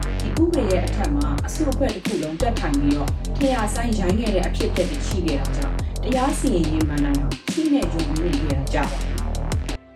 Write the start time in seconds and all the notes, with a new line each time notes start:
Already playing: F#1
0.03 closed hi-hat
0.20 closed hi-hat
0.37 F1, kick, closed hi-hat
0.54 G#1, closed hi-hat
0.70 closed hi-hat
0.87 closed hi-hat
1.04 closed hi-hat
1.21 closed hi-hat
1.38 F1, kick, closed hi-hat
1.55 closed hi-hat
1.72 closed hi-hat
1.89 snare, closed hi-hat
2.06 snare, closed hi-hat
2.23 closed hi-hat
2.40 F1, closed hi-hat
2.57 snare, closed hi-hat
2.74 closed hi-hat
2.91 snare, closed hi-hat
3.08 kick, closed hi-hat
3.25 closed hi-hat
3.42 snare, closed hi-hat
3.59 closed hi-hat
3.76 D#1, closed hi-hat
3.93 closed hi-hat
4.09 F1, kick, closed hi-hat
4.26 snare, closed hi-hat
4.43 closed hi-hat
4.60 F1, snare, closed hi-hat
4.77 snare, closed hi-hat
4.94 F1, closed hi-hat
5.11 kick, closed hi-hat
5.28 F1, snare, closed hi-hat
5.45 closed hi-hat
5.62 closed hi-hat
5.79 kick, closed hi-hat
5.96 closed hi-hat
6.13 snare, closed hi-hat
6.30 snare, closed hi-hat
6.47 closed hi-hat
6.64 F1, snare, closed hi-hat
6.81 F1, kick, closed hi-hat
6.98 closed hi-hat
7.15 closed hi-hat
7.31 snare, closed hi-hat
7.48 snare, closed hi-hat
7.65 closed hi-hat
7.82 F1, closed hi-hat
7.99 snare, closed hi-hat
8.16 closed hi-hat
8.33 snare, closed hi-hat
8.50 kick, closed hi-hat
8.67 closed hi-hat
8.84 snare, closed hi-hat
9.01 closed hi-hat
9.18 D#1, closed hi-hat
9.35 closed hi-hat
9.52 F1, kick, closed hi-hat
9.69 snare, closed hi-hat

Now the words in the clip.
ဒီဥပဒေရဲ့အထက်မှာအစုအဖွဲ့တစ်ခုလုံးတက်ထိုင်ပြီးတော့ထင်ရဆိုင်ရိုင်းခဲ့တဲ့အဖြစ်အပျက်တွေရှိခဲ့တာကြောင့်တရားစီရင်ရေးမှန်တိုင်းဟာချိနဲ့ယွညွှန်းနေခဲ့တာကြပါပြီ။